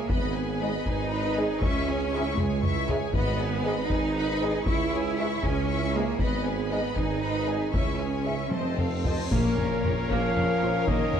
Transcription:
Already playing: viola section G#4, violin section C#5
0.09 double bass section G#1, tuba G#1, cello section B3, viola section B4, violin section D#5 B5, taiko
0.35 viola section G#4, violin section B4 G#5
0.61 trombone section G#2 G#3, french horn section G#4 D#5, viola section B4, violin section D#5 B5
0.86 double bass section G#1, tuba G#1, cello section D#4, viola section G#4, violin section B4 G#5, taiko
1.12 viola section B4, violin section D#5 B5
1.37 trombone section G#2 G#3, viola section G#4, french horn section G#4 D#5, violin section B4 G#5
1.62 tuba C#2, double bass section C#2, cello section C#4, viola section E4, violin section E5 C#6, taiko
1.86 viola section G#4, violin section C#5 G#5
2.12 trombone section G#2 G#3, viola section E4, french horn section G#4 E5, violin section C#6
2.16 violin section E5
2.37 tuba C#2, double bass section C#2, cello section G#3, viola section G#4, violin section C#5 G#5, taiko low-mid
2.62 viola section E4, violin section E5 C#6, taiko low-mid
2.88 trombone section G#2 G#3, viola section G#4, french horn section G#4 E5, violin section C#5 G#5, taiko low
3.13 tuba G#1, double bass section G#1, timpani G#2, cello section B3, viola section B4, violin section D#5 B5, taiko
3.40 viola section G#4, violin section B4 G#5
3.64 trombone section G#2 G#3, french horn section G#4 D#5, viola section B4, violin section D#5 B5
3.90 tuba G#1, double bass section G#1, cello section D#4, viola section G#4, violin section B4 G#5, taiko
4.16 viola section B4, violin section D#5 B5
4.41 trombone section G#2 G#3, french horn section G#4 D#5, viola section G#4, violin section B4 G#5
4.65 tuba C#2, double bass section C#2, viola section E4, cello section E4, violin section E5 C#6, taiko
4.92 viola section G#4, violin section C#5 G#5
5.17 trombone section G#2 G#3, viola section E4, french horn section G#4 E5, violin section E5 C#6
5.43 tuba C#2, double bass section C#2, cello section C#4, viola section G#4, violin section C#5 G#5, taiko
5.68 viola section E4, violin section E5 C#6
5.93 trombone section G#2 G#3, cello section A#3, viola section G#4, french horn section G#4 E5, violin section C#5 G#5
6.19 double bass section G#1, tuba G#1, cello section B3, viola section B4, violin section D#5 B5, taiko
6.45 viola section G#4, violin section B4 G#5
6.70 trombone section G#2 G#3, french horn section G#4 D#5, viola section B4, violin section D#5 B5
6.95 tuba G#1, double bass section G#1, cello section D#4, viola section G#4, violin section B4 G#5, taiko
7.21 viola section B4, violin section D#5 B5
7.46 trombone section G#2 G#3, french horn section G#4 D#5, viola section G#4, violin section B4 G#5
7.72 tuba C#2, double bass section C#2, cello section C#4, viola section E4, violin section E5 C#6, taiko, cymbal swell
7.99 viola section G#4, violin section C#5 G#5
8.24 trombone section G#2 G#3, viola section E4, french horn section G#4 E5, violin section E5 C#6
8.51 tuba F1, double bass section F2, cello section C4, viola section C5, violin section D#5 A5, taiko high
8.78 viola section A4, violin section C5 F5, taiko low-mid
9.05 trombone section C3 F3, french horn section A4 D#5, viola section C5, violin section D#5 A5, taiko low
9.30 tuba A#1, double bass section A#1, timpani A#2, cello section A#2, trombone section A#2, viola section A#3, pipe organ C#4 A#4 C#5 F5, french horn section C#4 A#4, trumpet A#4, violin section A#4 C#5, taiko, impact
9.58 tuba A#1, double bass section A#1, cello section A#2, viola section C#4, taiko low-mid
9.84 tuba A#1, double bass section A#1, cello section A#2, viola section F4, taiko low-mid
10.10 tuba A#1, double bass section A#1, cello section A#2, trombone section F3, viola section A#3, trumpet F5, taiko
10.36 tuba A#1, double bass section A#1, cello section A#2, viola section C#4, taiko low-mid
10.62 tuba A#1, double bass section A#1, cello section A#2, viola section F4
10.87 double bass section A#1, tuba A#1, cello section A#2, trombone section D#3, viola section A#3, trumpet D#5, taiko
11.13 tuba A#1, double bass section A#1, cello section A#2, viola section C#4, taiko low-mid

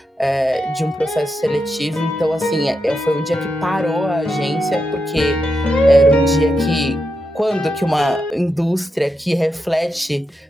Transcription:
0.53 twelve-string acoustic guitar F#4
1.00 twelve-string acoustic guitar G#4
1.45 nylon-string guitar G#3, twelve-string acoustic guitar A#4
1.93 nylon-string guitar D#4, twelve-string acoustic guitar B4
2.41 nylon-string guitar G#3, twelve-string acoustic guitar A#4
2.87 nylon-string guitar D#4, twelve-string acoustic guitar B4
3.33 nylon-string guitar D#3
3.79 nylon-string guitar D#4
4.25 nylon-string guitar G#3, twelve-string acoustic guitar F#4
4.71 nylon-string guitar D#4, twelve-string acoustic guitar G#4
5.16 upright bass D#2, nylon-string guitar D#3, twelve-string acoustic guitar A#4
5.43 twelve-string acoustic guitar B4
5.64 nylon-string guitar A#3, twelve-string acoustic guitar C#5
6.11 nylon-string guitar C#4, twelve-string acoustic guitar A#4
6.57 nylon-string guitar A#3, twelve-string acoustic guitar G4
7.51 twelve-string acoustic guitar G4
7.99 twelve-string acoustic guitar G#4

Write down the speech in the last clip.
é, de um processo seletivo. Então, assim, é, foi um dia que parou a agência, porque era um dia que. Quando que uma indústria que reflete